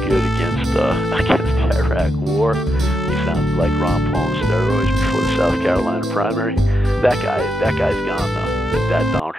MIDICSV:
0, 0, Header, 1, 5, 480
1, 0, Start_track
1, 0, Key_signature, 1, "major"
1, 0, Tempo, 539084
1, 89, Time_signature, 4, 2, 24, 8
1, 8187, End_track
2, 0, Start_track
2, 0, Title_t, "Trumpet"
2, 0, Program_c, 0, 56
2, 90, Note_on_c, 0, 69, 102
2, 479, Note_off_c, 0, 69, 0
2, 508, Note_on_c, 0, 71, 55
2, 575, Note_on_c, 0, 69, 86
2, 588, Note_off_c, 0, 71, 0
2, 1773, Note_off_c, 0, 69, 0
2, 2260, Note_on_c, 0, 67, 81
2, 2339, Note_off_c, 0, 67, 0
2, 2435, Note_on_c, 0, 71, 64
2, 2501, Note_on_c, 0, 69, 101
2, 2515, Note_off_c, 0, 71, 0
2, 2756, Note_on_c, 0, 71, 91
2, 2770, Note_off_c, 0, 69, 0
2, 2979, Note_off_c, 0, 71, 0
2, 2984, Note_on_c, 0, 69, 77
2, 3201, Note_off_c, 0, 69, 0
2, 3230, Note_on_c, 0, 69, 91
2, 3684, Note_on_c, 0, 72, 89
2, 3697, Note_off_c, 0, 69, 0
2, 3934, Note_on_c, 0, 71, 104
2, 3947, Note_off_c, 0, 72, 0
2, 4178, Note_on_c, 0, 72, 107
2, 4191, Note_off_c, 0, 71, 0
2, 5614, Note_off_c, 0, 72, 0
2, 6089, Note_on_c, 0, 67, 82
2, 6342, Note_on_c, 0, 69, 89
2, 6355, Note_off_c, 0, 67, 0
2, 6594, Note_on_c, 0, 71, 93
2, 6607, Note_off_c, 0, 69, 0
2, 7305, Note_on_c, 0, 69, 91
2, 7318, Note_off_c, 0, 71, 0
2, 7796, Note_on_c, 0, 72, 112
2, 7809, Note_off_c, 0, 69, 0
2, 8187, Note_off_c, 0, 72, 0
2, 8187, End_track
3, 0, Start_track
3, 0, Title_t, "Steel-string acoustic guitar"
3, 0, Program_c, 1, 25
3, 0, Note_on_c, 1, 55, 69
3, 0, Note_on_c, 1, 59, 56
3, 0, Note_on_c, 1, 62, 58
3, 89, Note_on_c, 1, 45, 83
3, 94, Note_on_c, 1, 69, 68
3, 129, Note_off_c, 1, 55, 0
3, 131, Note_off_c, 1, 59, 0
3, 132, Note_off_c, 1, 62, 0
3, 331, Note_on_c, 1, 60, 57
3, 576, Note_on_c, 1, 52, 65
3, 812, Note_off_c, 1, 69, 0
3, 816, Note_on_c, 1, 69, 72
3, 1045, Note_off_c, 1, 45, 0
3, 1055, Note_on_c, 1, 45, 89
3, 1294, Note_on_c, 1, 64, 56
3, 1525, Note_off_c, 1, 52, 0
3, 1536, Note_on_c, 1, 52, 65
3, 1773, Note_off_c, 1, 45, 0
3, 1778, Note_on_c, 1, 50, 71
3, 1820, Note_off_c, 1, 60, 0
3, 1821, Note_off_c, 1, 52, 0
3, 1821, Note_off_c, 1, 64, 0
3, 2003, Note_off_c, 1, 50, 0
3, 2012, Note_off_c, 1, 69, 0
3, 2013, Note_on_c, 1, 50, 86
3, 2016, Note_on_c, 1, 66, 67
3, 2257, Note_on_c, 1, 57, 63
3, 2499, Note_on_c, 1, 54, 69
3, 2728, Note_off_c, 1, 66, 0
3, 2738, Note_on_c, 1, 66, 69
3, 2966, Note_off_c, 1, 50, 0
3, 2977, Note_on_c, 1, 50, 88
3, 3207, Note_on_c, 1, 62, 62
3, 3449, Note_off_c, 1, 54, 0
3, 3459, Note_on_c, 1, 54, 66
3, 3681, Note_off_c, 1, 57, 0
3, 3684, Note_on_c, 1, 57, 56
3, 3918, Note_off_c, 1, 50, 0
3, 3922, Note_off_c, 1, 66, 0
3, 3922, Note_on_c, 1, 45, 83
3, 3926, Note_on_c, 1, 69, 76
3, 3977, Note_off_c, 1, 62, 0
3, 3983, Note_off_c, 1, 54, 0
3, 4168, Note_off_c, 1, 57, 0
3, 4171, Note_on_c, 1, 60, 62
3, 4399, Note_on_c, 1, 52, 64
3, 4640, Note_off_c, 1, 69, 0
3, 4651, Note_on_c, 1, 69, 63
3, 4866, Note_off_c, 1, 45, 0
3, 4877, Note_on_c, 1, 45, 77
3, 5121, Note_on_c, 1, 64, 62
3, 5353, Note_off_c, 1, 52, 0
3, 5364, Note_on_c, 1, 52, 63
3, 5597, Note_off_c, 1, 60, 0
3, 5608, Note_on_c, 1, 60, 53
3, 5838, Note_off_c, 1, 69, 0
3, 5840, Note_on_c, 1, 43, 80
3, 5842, Note_on_c, 1, 67, 70
3, 5843, Note_off_c, 1, 45, 0
3, 5894, Note_off_c, 1, 64, 0
3, 5895, Note_off_c, 1, 52, 0
3, 5897, Note_off_c, 1, 60, 0
3, 6087, Note_on_c, 1, 59, 61
3, 6322, Note_on_c, 1, 55, 62
3, 6546, Note_off_c, 1, 67, 0
3, 6557, Note_on_c, 1, 67, 70
3, 6782, Note_off_c, 1, 43, 0
3, 6793, Note_on_c, 1, 43, 88
3, 7032, Note_on_c, 1, 62, 61
3, 7272, Note_off_c, 1, 55, 0
3, 7283, Note_on_c, 1, 55, 72
3, 7507, Note_off_c, 1, 59, 0
3, 7518, Note_on_c, 1, 59, 58
3, 7755, Note_on_c, 1, 45, 82
3, 7761, Note_off_c, 1, 43, 0
3, 7761, Note_off_c, 1, 67, 0
3, 7764, Note_on_c, 1, 69, 77
3, 7809, Note_off_c, 1, 62, 0
3, 7811, Note_off_c, 1, 59, 0
3, 7814, Note_off_c, 1, 55, 0
3, 7992, Note_on_c, 1, 60, 59
3, 8187, Note_off_c, 1, 45, 0
3, 8187, Note_off_c, 1, 60, 0
3, 8187, Note_off_c, 1, 69, 0
3, 8187, End_track
4, 0, Start_track
4, 0, Title_t, "Upright bass"
4, 0, Program_c, 2, 32
4, 89, Note_on_c, 2, 33, 102
4, 385, Note_off_c, 2, 33, 0
4, 456, Note_on_c, 2, 36, 92
4, 650, Note_off_c, 2, 36, 0
4, 809, Note_on_c, 2, 33, 88
4, 1006, Note_off_c, 2, 33, 0
4, 1049, Note_on_c, 2, 40, 83
4, 1246, Note_off_c, 2, 40, 0
4, 1286, Note_on_c, 2, 36, 88
4, 1682, Note_off_c, 2, 36, 0
4, 1774, Note_on_c, 2, 38, 101
4, 2265, Note_off_c, 2, 38, 0
4, 2374, Note_on_c, 2, 36, 93
4, 2570, Note_off_c, 2, 36, 0
4, 2743, Note_on_c, 2, 38, 85
4, 2935, Note_off_c, 2, 38, 0
4, 2989, Note_on_c, 2, 33, 81
4, 3178, Note_off_c, 2, 33, 0
4, 3224, Note_on_c, 2, 38, 76
4, 3415, Note_off_c, 2, 38, 0
4, 3457, Note_on_c, 2, 33, 99
4, 3651, Note_off_c, 2, 33, 0
4, 3697, Note_on_c, 2, 35, 98
4, 3891, Note_off_c, 2, 35, 0
4, 3939, Note_on_c, 2, 33, 98
4, 4231, Note_off_c, 2, 33, 0
4, 4300, Note_on_c, 2, 31, 91
4, 4493, Note_off_c, 2, 31, 0
4, 4657, Note_on_c, 2, 33, 94
4, 4851, Note_off_c, 2, 33, 0
4, 4890, Note_on_c, 2, 40, 81
4, 5087, Note_off_c, 2, 40, 0
4, 5128, Note_on_c, 2, 45, 75
4, 5522, Note_off_c, 2, 45, 0
4, 5852, Note_on_c, 2, 31, 109
4, 6147, Note_off_c, 2, 31, 0
4, 6211, Note_on_c, 2, 33, 91
4, 6407, Note_off_c, 2, 33, 0
4, 6576, Note_on_c, 2, 31, 84
4, 6813, Note_on_c, 2, 38, 87
4, 6826, Note_off_c, 2, 31, 0
4, 7008, Note_off_c, 2, 38, 0
4, 7052, Note_on_c, 2, 31, 80
4, 7248, Note_off_c, 2, 31, 0
4, 7295, Note_on_c, 2, 33, 101
4, 7537, Note_off_c, 2, 33, 0
4, 7537, Note_on_c, 2, 35, 88
4, 7730, Note_off_c, 2, 35, 0
4, 7777, Note_on_c, 2, 33, 97
4, 8069, Note_off_c, 2, 33, 0
4, 8134, Note_on_c, 2, 36, 97
4, 8187, Note_off_c, 2, 36, 0
4, 8187, End_track
5, 0, Start_track
5, 0, Title_t, "Drums"
5, 92, Note_on_c, 9, 54, 58
5, 181, Note_off_c, 9, 54, 0
5, 331, Note_on_c, 9, 54, 46
5, 420, Note_off_c, 9, 54, 0
5, 452, Note_on_c, 9, 54, 30
5, 541, Note_off_c, 9, 54, 0
5, 569, Note_on_c, 9, 54, 88
5, 658, Note_off_c, 9, 54, 0
5, 811, Note_on_c, 9, 54, 46
5, 900, Note_off_c, 9, 54, 0
5, 933, Note_on_c, 9, 54, 35
5, 1022, Note_off_c, 9, 54, 0
5, 1052, Note_on_c, 9, 54, 53
5, 1141, Note_off_c, 9, 54, 0
5, 1175, Note_on_c, 9, 54, 32
5, 1264, Note_off_c, 9, 54, 0
5, 1296, Note_on_c, 9, 54, 46
5, 1385, Note_off_c, 9, 54, 0
5, 1529, Note_on_c, 9, 54, 90
5, 1618, Note_off_c, 9, 54, 0
5, 1771, Note_on_c, 9, 54, 50
5, 1860, Note_off_c, 9, 54, 0
5, 2016, Note_on_c, 9, 54, 56
5, 2105, Note_off_c, 9, 54, 0
5, 2254, Note_on_c, 9, 54, 50
5, 2343, Note_off_c, 9, 54, 0
5, 2372, Note_on_c, 9, 54, 31
5, 2461, Note_off_c, 9, 54, 0
5, 2488, Note_on_c, 9, 54, 93
5, 2577, Note_off_c, 9, 54, 0
5, 2741, Note_on_c, 9, 54, 50
5, 2830, Note_off_c, 9, 54, 0
5, 2977, Note_on_c, 9, 54, 55
5, 3066, Note_off_c, 9, 54, 0
5, 3088, Note_on_c, 9, 54, 29
5, 3177, Note_off_c, 9, 54, 0
5, 3212, Note_on_c, 9, 54, 47
5, 3301, Note_off_c, 9, 54, 0
5, 3446, Note_on_c, 9, 54, 80
5, 3535, Note_off_c, 9, 54, 0
5, 3691, Note_on_c, 9, 54, 51
5, 3780, Note_off_c, 9, 54, 0
5, 3941, Note_on_c, 9, 54, 56
5, 4030, Note_off_c, 9, 54, 0
5, 4183, Note_on_c, 9, 54, 47
5, 4272, Note_off_c, 9, 54, 0
5, 4420, Note_on_c, 9, 54, 86
5, 4509, Note_off_c, 9, 54, 0
5, 4662, Note_on_c, 9, 54, 51
5, 4751, Note_off_c, 9, 54, 0
5, 4772, Note_on_c, 9, 54, 34
5, 4861, Note_off_c, 9, 54, 0
5, 4889, Note_on_c, 9, 54, 52
5, 4978, Note_off_c, 9, 54, 0
5, 5004, Note_on_c, 9, 54, 31
5, 5093, Note_off_c, 9, 54, 0
5, 5124, Note_on_c, 9, 54, 50
5, 5213, Note_off_c, 9, 54, 0
5, 5369, Note_on_c, 9, 54, 87
5, 5458, Note_off_c, 9, 54, 0
5, 5612, Note_on_c, 9, 54, 48
5, 5701, Note_off_c, 9, 54, 0
5, 5857, Note_on_c, 9, 54, 55
5, 5947, Note_off_c, 9, 54, 0
5, 6097, Note_on_c, 9, 54, 52
5, 6186, Note_off_c, 9, 54, 0
5, 6326, Note_on_c, 9, 54, 78
5, 6416, Note_off_c, 9, 54, 0
5, 6573, Note_on_c, 9, 54, 53
5, 6662, Note_off_c, 9, 54, 0
5, 6689, Note_on_c, 9, 54, 37
5, 6778, Note_off_c, 9, 54, 0
5, 6812, Note_on_c, 9, 54, 49
5, 6901, Note_off_c, 9, 54, 0
5, 7046, Note_on_c, 9, 54, 45
5, 7135, Note_off_c, 9, 54, 0
5, 7282, Note_on_c, 9, 54, 89
5, 7371, Note_off_c, 9, 54, 0
5, 7533, Note_on_c, 9, 54, 47
5, 7622, Note_off_c, 9, 54, 0
5, 7769, Note_on_c, 9, 54, 59
5, 7858, Note_off_c, 9, 54, 0
5, 8012, Note_on_c, 9, 54, 44
5, 8101, Note_off_c, 9, 54, 0
5, 8187, End_track
0, 0, End_of_file